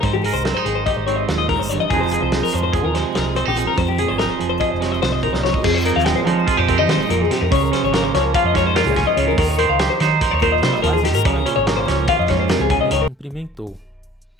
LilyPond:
<<
  \new Staff \with { instrumentName = "Clean electric guitar" } { \time 9/8 \key f \minor \tempo 4. = 96 c''16 g'16 aes'16 c''16 bes'16 c''16 aes'16 c''16 ees''16 c''16 des''16 ees''16 c''16 ees''16 bes'16 c''16 des''16 ees''16 | aes'16 c''16 aes'16 c''16 aes'16 bes'16 c''16 c''16 aes'16 bes'16 c''16 aes'16 bes'16 aes'16 c''16 g'16 aes'16 bes'16 | c''16 g'16 aes'16 c''16 bes'16 c''16 aes'16 c''16 ees''16 c''16 des''16 ees''16 c''16 ees''16 bes'16 c''16 des''16 ees''16 | aes'16 c''16 bes'16 f''16 g''16 c''16 des''16 c''16 aes'16 c''16 bes'16 ees''16 c''16 ees''16 bes'16 aes'16 g'16 bes'16 |
des''16 bes'16 c''16 des''16 bes'16 c''16 des''16 bes'16 f''16 ees''16 des''16 c''16 bes'16 aes'16 aes''16 ees''16 des''16 bes'16 | bes'16 des''16 bes'16 f''16 g''16 c''16 des''16 c''16 bes'16 des''16 bes'16 ees''16 c''16 ees''16 bes'16 aes'16 g'16 bes'16 | des''16 bes'16 c''16 des''16 bes'16 c''16 des''16 bes'16 f''16 ees''16 des''16 c''16 bes'16 aes'16 aes''16 ees''16 des''16 bes'16 | }
  \new Staff \with { instrumentName = "Clean electric guitar" } { \clef bass \time 9/8 \key f \minor << { r8 bes'8 c'16 ees'8. g'8 c'2 | <f aes ees' aes'>8 aes'8 ees'4 aes'8 aes4 c'16 ees'8. | r8 aes'8 ees'4 aes'8 aes4 ees'4 | r8 ees'8 aes8 ees'8 f'16 g'16 c'16 ees'4.~ ees'16 |
r8 des'8 bes8 des'8 f'8 des'8 f'8 des'4 | r8 c''8 g'8 c''8 c''8 c''2 | r8 des'8 bes8 des'8 f'8 des'2 | } \\ { <aes, ees>4. ees4 aes,8 bes,8 aes,8 g,8 | f,4. f4 c4. f,8 | f,4. f4 c4. f,8 | f,4. f4 c8 aes,8 bes,8 c8 |
des4. f4 aes,4. des8 | ees4. ees'4 bes,8 g8 f8 ees8 | des4. f4 aes,8 c8 des8 ees8 | } >> }
  \new Staff \with { instrumentName = "Fingered electric bass" } { \clef bass \time 9/8 \key f \minor aes,8. c,8 r16 aes,,8 r16 aes,,8. ees,8. g,,8 r16 | f,,8. c,8 r16 f,8. ees,8 r16 c,8. bes,,8 r16 | f,8. aes,,8 r16 f,,8 r16 f,,8. c,8. c,8 r16 | f,8. ees,8 r16 f8 r16 f,8. ees16 r16 f,8 r16 f,16 |
des,8 r16 aes,,8. des,8 r16 f,4 des,8 r16 des,8 | ees,8. des,8 r16 ees8 r16 ees,8. c16 r16 ees,8. aes,16 | des,8 r16 aes,,8. des,8 r16 f,4 des,8 r16 des,8 | }
  \new DrumStaff \with { instrumentName = "Drums" } \drummode { \time 9/8 <hh bd>8 hh8 <hh sn>8 hh8 <hh bd>8 hh8 <hh sn>8 <hh bd>8 hh8 | <hh bd>8 hh8 <hh sn>8 hh8 <hh bd>8 <hh sn>8 <hh sn>8 hh8 hh8 | <hh bd>8 hh8 <hh sn>8 hh8 <hh bd>8 <hh sn>8 <hh sn>8 <hh bd>16 sn16 sn16 bd16 | <cymc bd>8 hh8 <hh sn>8 hh8 <hh bd>8 <hh bd>8 <hh sn>8 hh8 <hh sn>8 |
<hh bd>8 <hh sn>8 <hh sn>8 <hh sn>8 <hh bd>8 <hh bd sn>8 <hh sn>8 <hh bd sn>8 hh8 | <hh bd>8 hh8 <hh sn>8 <hh sn>8 <hh bd>8 <hh bd>8 <hh sn>8 hh8 <hh sn>8 | <hh bd>8 hh8 <hh sn>8 <hh sn>8 <hh bd>8 <hh bd sn>8 <hh sn>8 <hh bd>8 hh8 | }
>>